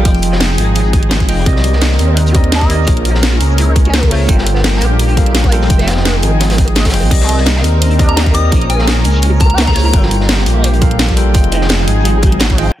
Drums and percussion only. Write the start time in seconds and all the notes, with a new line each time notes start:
0.05 kick, closed hi-hat
0.15 closed hi-hat
0.22 closed hi-hat
0.32 snare
0.40 snare, closed hi-hat
0.58 closed hi-hat
0.75 closed hi-hat
0.93 kick, closed hi-hat
1.03 closed hi-hat
1.11 snare, closed hi-hat
1.20 kick, closed hi-hat
1.29 closed hi-hat, open hi-hat
1.46 kick, closed hi-hat
1.56 snare
1.64 closed hi-hat
1.73 snare
1.81 snare, closed hi-hat
1.91 snare
1.99 closed hi-hat
2.17 closed hi-hat
2.26 closed hi-hat
2.34 kick, closed hi-hat
2.44 closed hi-hat
2.52 snare, closed hi-hat
2.61 kick, closed hi-hat
2.70 closed hi-hat
2.87 kick, closed hi-hat
2.97 closed hi-hat
3.05 closed hi-hat
3.15 snare
3.23 snare, closed hi-hat
3.40 closed hi-hat
3.58 closed hi-hat
3.76 kick, closed hi-hat
3.85 closed hi-hat
3.93 snare, closed hi-hat
4.03 kick, closed hi-hat
4.11 closed hi-hat, open hi-hat
4.29 kick, closed hi-hat
4.38 snare
4.46 closed hi-hat
4.55 snare
4.64 snare, closed hi-hat
4.74 snare
4.81 closed hi-hat
4.99 closed hi-hat
5.09 closed hi-hat
5.17 kick, closed hi-hat
5.26 closed hi-hat
5.35 snare, closed hi-hat
5.44 kick, closed hi-hat
5.52 closed hi-hat
5.61 snare
5.70 kick, closed hi-hat
5.79 snare, closed hi-hat
5.87 snare, closed hi-hat
5.97 snare
6.05 snare, closed hi-hat
6.23 closed hi-hat
6.40 snare, closed hi-hat
6.50 snare, closed hi-hat
6.58 kick, closed hi-hat
6.68 closed hi-hat
6.75 snare, closed hi-hat
6.85 kick, snare, closed hi-hat
6.89 snare, closed hi-hat
6.94 closed hi-hat, open hi-hat
7.11 kick, closed hi-hat, crash
7.20 snare
7.29 closed hi-hat
7.38 snare
7.46 snare, closed hi-hat
7.56 snare
7.64 closed hi-hat
7.82 closed hi-hat
7.91 closed hi-hat
7.99 kick, closed hi-hat
8.09 closed hi-hat
8.17 snare, closed hi-hat
8.26 kick, closed hi-hat
8.34 closed hi-hat
8.52 kick, closed hi-hat
8.62 closed hi-hat
8.70 closed hi-hat
8.79 snare
8.88 snare, closed hi-hat
9.04 closed hi-hat
9.22 closed hi-hat
9.40 kick, closed hi-hat
9.50 closed hi-hat
9.58 snare, closed hi-hat
9.67 kick, closed hi-hat
9.75 closed hi-hat, open hi-hat
9.93 kick, closed hi-hat
10.02 snare
10.11 closed hi-hat
10.21 snare
10.29 snare, closed hi-hat
10.38 snare
10.46 closed hi-hat
10.64 closed hi-hat
10.73 closed hi-hat
10.81 kick, closed hi-hat
10.91 closed hi-hat
10.99 snare, closed hi-hat
11.09 kick, closed hi-hat
11.17 closed hi-hat
11.34 kick, closed hi-hat
11.44 closed hi-hat
11.52 closed hi-hat
11.61 snare
11.69 snare, closed hi-hat
11.87 closed hi-hat
12.05 closed hi-hat
12.23 kick, closed hi-hat
12.32 closed hi-hat
12.40 snare, closed hi-hat
12.50 kick, closed hi-hat
12.58 closed hi-hat, open hi-hat